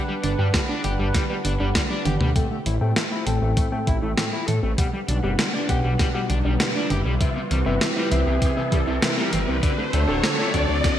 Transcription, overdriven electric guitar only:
0.08 G3
0.24 D4
0.39 G3
0.54 G3
0.69 D4
0.84 G4
0.99 G3
1.15 G3
1.30 G3
1.45 D4
1.60 G3
1.75 G3
1.90 D4
2.05 G4
2.21 G3
2.36 A3
2.51 A3
2.66 E4
2.81 A3
2.96 A3
3.12 E4
3.27 A4
3.42 A3
3.57 A3
3.72 A3
3.87 E4
4.03 A3
4.18 A3
4.33 E4
4.48 A4
4.63 A3
4.78 G3
4.93 G3
5.08 D4
5.24 G3
5.39 G3
5.54 D4
5.69 G4
5.84 G3
6.00 G3
6.15 G3
6.30 D4
6.45 G3
6.60 G3
6.75 D4
6.91 G4
7.06 G3
7.21 C3
7.36 C3
7.51 G3
7.66 C3
7.81 C3
7.97 G3
8.12 C4
8.27 C3
8.42 C3
8.57 C3
8.72 G3
8.87 C3
9.03 C3
9.18 G3
9.33 C4
9.48 C3
9.63 D3
9.78 D3
9.93 A3
10.09 D3
10.24 D3
10.39 A3
10.54 D4
10.69 D3
10.84 D3

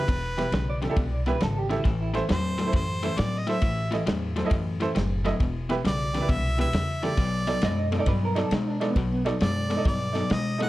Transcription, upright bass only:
0.09 E1
0.52 B1
0.97 C2
1.42 G#1
1.85 A1
2.30 E2
2.73 F#2
3.19 A2
3.63 A1
4.07 E2
4.51 F#2
4.96 F#1
5.40 E1
5.84 B1
6.29 C2
6.73 E2
7.18 B1
7.63 F#2
8.07 G2
8.52 B2
8.96 B1
9.42 F#2
9.86 G2
10.31 B2

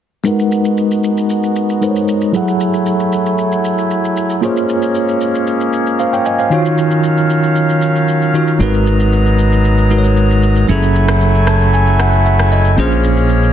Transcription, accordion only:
0.25 G#3 B3 F#4 A#5
2.34 F#3 A3 E4 G#5
4.43 G#3 A#3 C#4
6.51 D#3 F#3 F5
8.60 G#3 B3 A#5
10.69 F#3 A3 E4 G#5
12.78 G#3 A#3 C#4

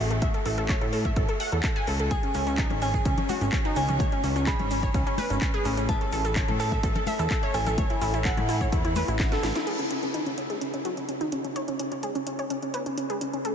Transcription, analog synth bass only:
0.00 A1
0.46 A1
0.81 A2
1.16 A1
1.52 E2
1.87 C#2
2.35 C#2
2.70 G#1
3.05 C#2
3.41 G#1
3.76 C#2
4.24 C#2
4.59 G#1
4.94 C#2
5.30 G#1
5.65 A1
6.12 A1
6.48 A2
6.83 A1
7.19 E2
7.54 A1
8.01 A1
8.37 A2
8.72 E2
9.08 A1
9.43 A1

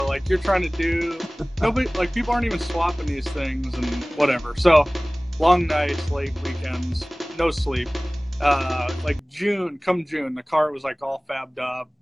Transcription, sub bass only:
Already playing: B1
1.39 E1
1.57 F#1
2.51 B1
4.39 E1
4.58 B1
5.51 E2
7.39 A1
7.57 B1
8.51 E2

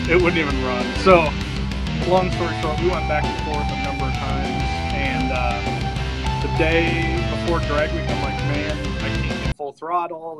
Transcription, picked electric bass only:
0.05 C2
0.20 G2
0.50 G2
0.95 G2
1.11 D#2
1.26 G2
1.41 C2
1.56 C2
1.71 C2
1.87 D#2
2.01 C2
2.17 C2
2.32 A2
2.63 C2
2.78 C2
2.93 C2
3.23 G2
3.39 C2
3.54 C2
3.69 G2
3.84 muted picked electric bass stroke
3.99 C2
4.15 A2
4.29 C2
4.46 C2
4.60 E2
4.90 C2
5.06 D#2
5.20 C2
5.35 C2
5.51 G2
5.66 C2
5.81 C2
5.96 C2
6.26 C2
6.41 C2
6.56 C2
6.72 D#2
6.88 C2
7.02 C2
7.17 A2
7.48 C2
7.63 C2
7.78 C2
8.10 G2
8.24 C2
8.39 C2
8.54 G2
8.70 muted picked electric bass stroke
8.85 C2
9.00 A2
9.15 C2
9.31 C2
9.45 E2

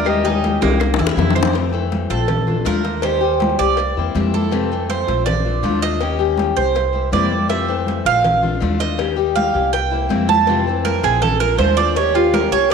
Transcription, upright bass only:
Already playing: D#2
0.62 C2
1.00 E2
1.17 F2
2.10 A#1
2.66 D#2
3.59 C2
3.97 E2
4.15 F2
5.08 A#1
5.63 D#2
6.57 C2
7.12 F2
8.05 A#1
8.62 D#2
9.55 C2
10.10 F2
11.03 A#1
11.58 D#2
12.51 C2

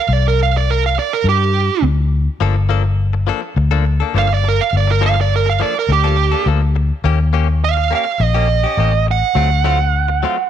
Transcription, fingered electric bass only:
0.08 C2
1.24 G2
1.82 D2
2.40 G1
3.56 D2
4.14 G1
4.73 G1
5.89 D2
6.46 D2
7.04 D#2
8.20 A#1
8.77 A1
9.35 D2

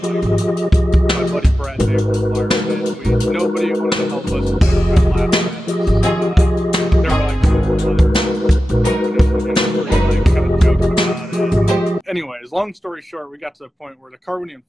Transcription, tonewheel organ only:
0.02 F3 F4 G4 G#4 D#5
0.72 F3 F4 G4 G#4 D#5
1.78 G#3 D#4 F#4 A#4 B4
3.05 G#3 D#4 F#4 A#4 B4
4.24 G#3 D#4 F#4 A#4 B4
4.60 F3 F4 G4 G#4 D#5
5.14 F3 F4 G4 G#4 D#5
5.67 F3 F4 G4 G#4 D#5
6.37 F3 F4 G4 G#4 D#5
7.43 G#3 D#4 F#4 A#4 B4
8.70 G#3 D#4 F#4 A#4 B4
9.88 G#3 D#4 F#4 A#4 B4
10.25 F3 F4 G4 G#4 D#5
10.79 F3 F4 G4 G#4 D#5
11.32 F3 F4 G4 G#4 D#5

